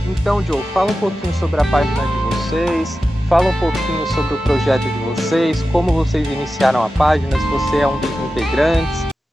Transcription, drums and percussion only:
0.17 kick, ride
0.52 ride
0.88 snare, ride
1.24 ride
1.60 kick, ride
1.96 ride
2.31 snare, ride
2.67 ride
3.03 kick, ride
3.39 ride
3.75 snare, ride
4.10 ride
4.46 kick, ride
4.82 ride
5.18 snare, ride
5.53 ride
5.88 kick, ride
6.25 ride
6.60 snare, ride
6.96 kick, ride
7.31 kick, ride
7.67 ride
8.03 snare, ride
8.38 ride
8.74 kick, ride

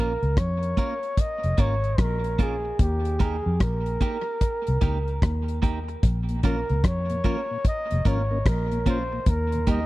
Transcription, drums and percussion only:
0.23 closed hi-hat
0.37 kick, cross-stick, closed hi-hat
0.63 closed hi-hat
0.77 kick, closed hi-hat
1.03 closed hi-hat
1.17 kick, closed hi-hat
1.43 closed hi-hat
1.58 kick, closed hi-hat
1.84 closed hi-hat
1.98 kick, cross-stick, closed hi-hat
2.24 closed hi-hat
2.39 kick, closed hi-hat
2.79 kick, closed hi-hat
3.05 closed hi-hat
3.20 kick, closed hi-hat
3.60 kick, cross-stick, closed hi-hat
3.86 closed hi-hat
4.01 kick, closed hi-hat
4.41 kick, closed hi-hat
4.67 closed hi-hat
4.81 kick, closed hi-hat
5.08 closed hi-hat
5.22 kick, cross-stick, closed hi-hat
5.48 closed hi-hat
5.63 kick, closed hi-hat
5.89 closed hi-hat
6.03 kick, closed hi-hat
6.29 closed hi-hat
6.43 kick, closed hi-hat
6.69 closed hi-hat
6.84 kick, cross-stick, closed hi-hat
7.10 closed hi-hat
7.24 kick, closed hi-hat
7.65 kick, closed hi-hat
7.91 closed hi-hat
8.05 kick, closed hi-hat
8.46 kick, cross-stick, closed hi-hat
8.71 closed hi-hat
8.86 kick, closed hi-hat
9.26 kick, closed hi-hat
9.52 closed hi-hat
9.67 kick, closed hi-hat

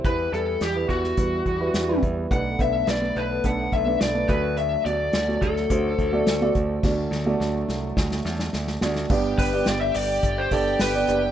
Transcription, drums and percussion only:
0.04 kick, closed hi-hat
0.34 closed hi-hat
0.61 snare, closed hi-hat
0.89 kick, closed hi-hat
1.04 snare
1.17 kick, closed hi-hat
1.46 kick, closed hi-hat
1.74 snare, closed hi-hat
2.02 kick, closed hi-hat
2.31 kick, closed hi-hat
2.59 kick, closed hi-hat
2.87 snare, closed hi-hat
3.16 closed hi-hat
3.44 kick, closed hi-hat
3.72 kick, closed hi-hat
4.01 snare, closed hi-hat
4.28 kick, closed hi-hat
4.57 closed hi-hat
4.86 closed hi-hat
5.13 snare, closed hi-hat
5.42 kick, closed hi-hat
5.56 snare
5.70 kick, closed hi-hat
5.99 kick, closed hi-hat
6.27 snare, closed hi-hat
6.55 kick, closed hi-hat
6.83 kick, snare, crash
7.12 snare
7.40 snare
7.69 snare
7.97 kick, snare
8.11 snare
8.25 snare
8.39 snare
8.53 snare
8.67 snare
8.81 snare
8.96 snare
9.10 kick, crash
9.38 kick, hi-hat pedal, open hi-hat
9.65 snare, hi-hat pedal, open hi-hat
9.94 hi-hat pedal, open hi-hat
10.23 kick, hi-hat pedal, open hi-hat
10.51 kick, hi-hat pedal, open hi-hat
10.79 snare, hi-hat pedal, open hi-hat
11.07 hi-hat pedal, open hi-hat

